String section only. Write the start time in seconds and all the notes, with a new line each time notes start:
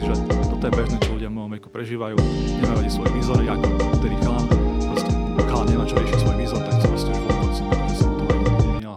Already playing: G#4 F5 G5 A#5
0.73 G#4 D#5 G5 C6
2.18 A#4 F5 G5 D6
3.35 D5 G5
4.52 F5 G#5 D#6
5.38 C5 D#5 G5 D#6
6.85 A#4 F5 D6
8.01 A#4 D5 D6